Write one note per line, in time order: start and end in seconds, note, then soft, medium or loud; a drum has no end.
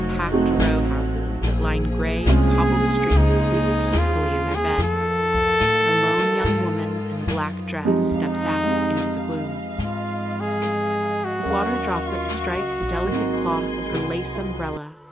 0.00 0.57 F1 medium
0.00 1.41 F3 medium
0.00 1.39 F#3 medium
0.00 1.41 A3 medium
0.00 1.41 D#4 medium
0.00 0.63 F#4 medium
0.31 0.56 A3 medium
0.31 0.57 C4 medium
0.31 0.57 D#4 medium
0.31 0.57 F#4 medium
0.58 1.40 A1 medium
0.58 snare medium
0.58 hi-hat pedal medium
1.42 2.23 A#1 medium
1.42 4.74 F3 medium
1.42 4.74 A#3 medium
1.42 4.74 G#4 medium
1.42 brush sweep soft
1.42 snare soft
2.26 3.07 C2 medium
2.26 2.78 G#3 medium
2.26 2.78 C4 medium
2.26 2.78 C#4 medium
2.26 2.79 F4 medium
2.26 snare medium
2.26 hi-hat pedal medium
2.33 3.19 G#4 medium
3.10 3.91 C#2 medium
3.10 brush sweep soft
3.10 snare soft
3.18 4.00 D#4 medium
3.93 4.74 D#2 medium
3.93 snare medium
3.93 hi-hat pedal soft
3.98 4.57 F4 medium
4.51 snare soft
4.55 4.79 G#4 medium
4.77 5.58 F2 medium
4.77 8.07 D#3 medium
4.77 8.07 F3 medium
4.77 8.08 F4 medium
4.77 brush sweep soft
4.77 snare soft
4.83 7.26 A4 loud
5.35 kick medium
5.60 6.13 A2 medium
5.60 snare medium
5.60 hi-hat pedal medium
6.17 muted upright bass stroke soft
6.17 snare soft
6.44 7.25 G#2 medium
6.44 brush sweep soft
6.44 snare soft
7.27 8.08 F#2 medium
7.27 snare medium
7.27 hi-hat pedal medium
7.85 8.89 F3 medium
7.85 8.62 G#3 soft
7.85 8.65 C4 medium
7.85 8.69 D#4 medium
7.85 8.90 G4 medium
8.09 9.73 F2 medium
8.09 14.77 D#5 medium
8.09 11.40 F5 medium
8.09 brush sweep soft
8.15 9.49 D#4 loud
8.64 11.42 G#3 soft
8.64 11.44 C4 soft
8.71 11.46 D#4 soft
8.75 11.48 G#4 soft
8.96 snare soft
8.96 hi-hat pedal soft
9.79 11.40 G#2 medium
9.79 brush sweep soft
9.79 snare soft
9.85 10.42 F4 medium
10.40 11.26 G#4 medium
10.61 snare soft
10.61 hi-hat pedal soft
11.25 12.09 F#4 medium
11.40 13.03 F#3 soft
11.40 13.06 A#3 soft
11.40 13.08 F5 medium
11.44 12.51 D#2 medium
11.44 13.11 C#4 soft
11.44 13.09 C#6 medium
11.44 brush sweep soft
11.50 13.13 F5 soft
12.08 12.35 F4 medium
12.28 snare soft
12.28 hi-hat pedal soft
12.34 13.70 F#4 medium
12.54 12.80 C#2 soft
12.81 13.08 A#1 medium
13.05 14.74 F#3 soft
13.05 14.75 A#3 soft
13.10 13.89 G#1 medium
13.10 14.75 C4 soft
13.10 14.75 G#4 medium
13.10 14.75 G#5 medium
13.10 14.74 C6 medium
13.10 brush sweep soft
13.10 snare soft
13.15 14.76 D#4 medium
13.92 14.72 C2 medium
13.92 14.60 F#4 soft
13.92 snare soft
13.92 hi-hat pedal soft
14.35 14.77 F4 soft